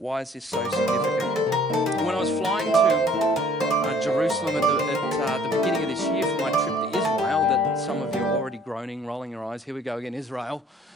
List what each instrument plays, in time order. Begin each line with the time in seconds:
0.52 steel-string acoustic guitar G2, bouzouki A#4
0.65 bouzouki D5
0.72 steel-string acoustic guitar G3 A#3 D4, bouzouki C5
0.88 bouzouki D5
1.00 steel-string acoustic guitar D3
1.04 bouzouki C5
1.20 steel-string acoustic guitar G3 A#3 D4, bouzouki A#4
1.36 bouzouki A4
1.47 steel-string acoustic guitar C3
1.52 bouzouki A#4
1.70 steel-string acoustic guitar A#3 C4 D#4, bouzouki A4
1.86 bouzouki G4
1.95 steel-string acoustic guitar G2, bouzouki A#4
2.18 steel-string acoustic guitar A#3 C4 D#4
2.41 steel-string acoustic guitar A2, bouzouki A#4
2.59 bouzouki C5
2.66 steel-string acoustic guitar A3 C4 E4
2.74 bouzouki D5
2.90 steel-string acoustic guitar E2, bouzouki C5
3.07 bouzouki A#4
3.13 steel-string acoustic guitar A3 C4 E4
3.21 bouzouki A4
3.36 steel-string acoustic guitar D3, bouzouki A#4
3.60 steel-string acoustic guitar A3 D4 F#4, bouzouki C5
3.71 bouzouki D5
3.84 steel-string acoustic guitar A2, bouzouki C5
4.07 steel-string acoustic guitar A3 D4 F#4
4.30 steel-string acoustic guitar G2, bouzouki A#4
4.47 bouzouki C5
4.56 steel-string acoustic guitar A#3 D4 G4
4.62 bouzouki D5
4.79 steel-string acoustic guitar D3, bouzouki C5
4.95 bouzouki A#4
5.02 steel-string acoustic guitar A#3 D4 G4
5.11 bouzouki A4
5.27 steel-string acoustic guitar A2, bouzouki A#4
5.51 steel-string acoustic guitar G3 A3 C#4, bouzouki A4
5.63 bouzouki G4
5.74 steel-string acoustic guitar E2, bouzouki A#4
5.99 steel-string acoustic guitar G3 A3 C#4
6.22 steel-string acoustic guitar D3, bouzouki A#4
6.39 bouzouki C5
6.45 steel-string acoustic guitar A3 D4 F#4
6.53 bouzouki D5
6.69 steel-string acoustic guitar A2
6.93 steel-string acoustic guitar A3 D4 F#4, bouzouki A#4
7.05 bouzouki A4
7.18 steel-string acoustic guitar G2, bouzouki G4
7.42 steel-string acoustic guitar G3 A#3 D4
7.65 steel-string acoustic guitar D3
7.88 steel-string acoustic guitar G3 A#3 D4
8.11 steel-string acoustic guitar G2 D3 G3 A#3 D4, bouzouki G4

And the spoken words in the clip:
Why is this so significant? When I was flying to uh, Jerusalem at, the, at uh, the beginning of this year for my trip to Israel, that some of you are already groaning, rolling your eyes. Here we go again, Israel.